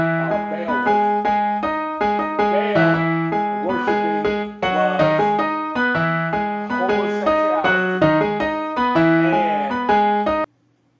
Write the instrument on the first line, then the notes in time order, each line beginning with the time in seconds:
grand piano
Already playing: E3 E4 E5
0.30 G#3 G#4 G#5
0.68 B3 B4 B5
0.86 G#3 G#4 G#5
1.25 G#3 G#4 G#5
1.63 D#4 D#5 D#6
2.01 G#3 G#4 G#5
2.19 D#4 D#5 D#6
2.39 G#3 G#4 G#5
2.75 E3 E4 E5
2.94 E3 E4 E5
3.32 G#3 G#4 G#5
3.69 B3 B4 B5
3.87 G#3 G#4 G#5
4.25 G#3 G#4 G#5
4.62 F#3 F#4 F#5
4.99 D#3 D#4 D#5
5.19 G#3 G#4 G#5
5.38 D#4 D#5 D#6
5.75 B3 B4 B5
5.95 E3 E4 E5
6.33 G#3 G#4 G#5
6.70 B3 B4 B5
6.89 G#3 G#4 G#5
7.26 D#4 D#5 D#6
7.64 F#3 F#4 F#5
8.01 D#3 D#4 D#5
8.20 G#3 G#4 G#5
8.40 D#4 D#5 D#6
8.76 B3 B4 B5
8.95 E3 E4 E5
9.32 G#3 G#4 G#5
9.70 B3 B4 B5
9.89 G#3 G#4 G#5
10.26 D#4 D#5 D#6